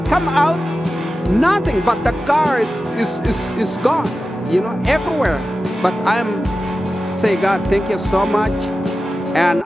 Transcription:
0.00 0.14 A3 medium
0.00 0.14 D4 medium
0.04 0.83 E3 medium
0.04 3.25 E3 medium
0.04 9.61 F#3 medium
0.04 6.41 B3 medium
0.04 0.86 B3 medium
0.04 3.22 E4 medium
0.04 0.87 F#4 medium
0.04 3.22 G#4 medium
0.04 1.65 G#4 medium
0.04 0.87 G#4 medium
0.04 6.41 B4 medium
0.04 kick medium
0.04 closed hi-hat medium
0.45 0.67 D4 medium
0.45 closed hi-hat medium
0.67 1.25 E4 soft
0.84 1.63 E3 medium
0.84 2.46 B3 soft
0.84 1.66 B3 medium
0.84 1.67 F#4 medium
0.84 snare medium
0.84 closed hi-hat medium
0.89 1.67 G#4 medium
1.25 2.06 E4 medium
1.25 kick medium
1.25 closed hi-hat soft
1.64 2.43 E3 medium
1.64 2.46 B3 medium
1.64 2.47 F#4 medium
1.64 3.26 G#4 medium
1.64 kick medium
1.64 closed hi-hat medium
1.69 2.47 G#4 medium
2.05 2.26 D4 medium
2.05 kick medium
2.05 closed hi-hat soft
2.26 2.85 E4 soft
2.44 3.25 E3 medium
2.44 3.27 B3 medium
2.44 4.05 B3 medium
2.44 3.29 F#4 medium
2.44 snare loud
2.44 closed hi-hat medium
2.49 3.27 G#4 medium
2.85 3.34 E4 medium
2.85 closed hi-hat soft
3.23 4.84 B2 medium
3.23 6.45 B2 medium
3.23 4.83 F#3 medium
3.23 6.42 D4 medium
3.23 9.61 A4 medium
3.23 4.85 A4 medium
3.23 kick loud
3.23 closed hi-hat medium
3.27 4.85 A3 medium
3.27 4.86 D4 medium
3.27 4.88 A4 medium
3.65 4.44 D4 medium
3.65 closed hi-hat medium
4.04 5.65 A3 medium
4.04 snare loud
4.04 closed hi-hat medium
4.45 5.23 D4 medium
4.45 closed hi-hat soft
4.84 5.63 F#3 medium
4.84 5.65 A3 medium
4.84 5.65 D4 medium
4.84 6.46 A4 medium
4.84 kick medium
4.84 closed hi-hat medium
4.89 5.68 A4 medium
5.25 6.04 D4 medium
5.25 kick medium
5.25 closed hi-hat soft
5.64 6.45 F#3 medium
5.64 6.46 A3 medium
5.64 7.25 A3 medium
5.64 6.46 D4 medium
5.64 snare loud
5.64 closed hi-hat medium
5.68 6.47 A4 medium
6.05 6.53 D4 medium
6.05 closed hi-hat soft
6.44 7.25 F#2 medium
6.44 9.61 F#2 medium
6.44 7.25 C#3 medium
6.44 7.22 F#3 medium
6.44 9.61 A3 medium
6.44 7.25 A3 medium
6.44 9.61 C#4 medium
6.44 7.25 C#4 medium
6.44 8.05 A4 medium
6.44 7.28 A4 medium
6.44 9.61 C#5 medium
6.44 kick loud
6.44 closed hi-hat medium
6.85 7.64 C#4 medium
6.85 closed hi-hat soft
7.23 8.02 F#3 medium
7.23 8.04 A3 medium
7.23 8.85 A3 medium
7.23 8.05 C#4 medium
7.23 snare medium
7.23 closed hi-hat medium
7.28 8.07 A4 medium
7.65 8.44 C#4 medium
7.65 kick medium
7.65 closed hi-hat soft
8.03 8.82 F#3 medium
8.03 8.85 A3 medium
8.03 8.86 C#4 medium
8.03 9.61 A4 medium
8.03 kick medium
8.03 closed hi-hat medium
8.08 8.88 A4 medium
8.45 9.24 C#4 medium
8.45 kick medium
8.45 closed hi-hat soft
8.83 9.61 F#3 medium
8.83 9.61 A3 medium
8.83 9.61 C#4 medium
8.83 snare loud
8.83 closed hi-hat medium
8.88 9.61 A4 medium
9.25 9.61 C#4 medium
9.25 closed hi-hat soft

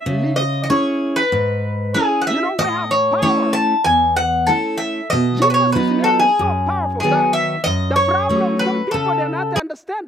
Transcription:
0.00 0.36 E5 medium
0.06 0.68 C#3 medium
0.36 0.62 D#5 medium
0.64 0.69 D#5 medium
0.70 1.21 C#4 soft
0.70 1.21 E4 soft
0.70 1.21 G#4 soft
0.70 1.14 C#5 medium
1.16 1.94 B4 medium
1.32 1.94 G#2 medium
1.94 2.46 C#4 soft
1.94 2.46 E4 soft
1.94 2.21 G#4 medium
1.94 2.47 G#4 soft
2.22 2.27 F#5 medium
2.27 2.59 E5 medium
2.59 3.20 A2 medium
2.59 2.92 D#5 loud
2.91 3.21 C#5 medium
3.22 3.73 A3 soft
3.22 3.73 C#4 soft
3.22 3.74 E4 medium
3.22 3.52 C#5 medium
3.53 3.83 A5 loud
3.84 4.47 E2 medium
3.84 4.15 G#5 medium
4.16 4.50 F#5 loud
4.47 5.00 A3 soft
4.47 5.00 C#4 soft
4.47 5.00 E4 medium
4.47 4.77 A4 medium
4.78 5.09 E5 medium
5.10 5.74 B2 medium
5.10 5.44 D#5 loud
5.42 5.50 C#5 medium
5.50 5.54 B4 medium
5.54 5.72 C#5 medium
5.72 6.27 F#3 soft
5.72 6.27 B3 soft
5.72 6.27 D#4 medium
5.72 6.03 B4 medium
6.04 6.19 A4 medium
6.19 6.97 G#4 medium
6.39 7.01 F#2 medium
7.00 7.55 D#3 medium
7.00 7.54 F#3 soft
7.00 7.31 G#4 medium
7.05 7.55 B3 soft
7.33 7.63 E5 medium
7.64 8.28 F#2 medium
7.64 7.95 D#5 loud
7.96 8.63 C#5 medium
8.29 8.81 F#3 soft
8.29 8.81 A3 soft
8.29 8.81 C#4 medium
8.59 8.90 B4 medium
8.91 9.55 C#3 medium
8.91 9.52 A4 medium
9.56 9.60 F#3 soft
9.56 9.60 G#4 medium

